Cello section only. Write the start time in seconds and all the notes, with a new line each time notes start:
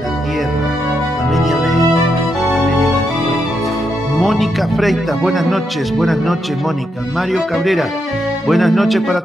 0.04 D2
0.42 D2
0.81 D2
1.20 E2
1.58 E2
1.97 E2
2.34 F#2
3.10 E2
3.49 A2
4.70 A3
4.90 B3
5.08 C#4
5.47 B3
5.85 A3
6.22 F#3
6.98 B3
7.35 E4
7.54 C#4
7.73 D4
8.10 C#4
8.47 A3
9.04 C#4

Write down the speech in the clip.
la tierra. Amén y amén, amén y amén. Bueno, Mónica Freitas, buenas noches, buenas noches, Mónica. Mario Cabrera, buenas noches para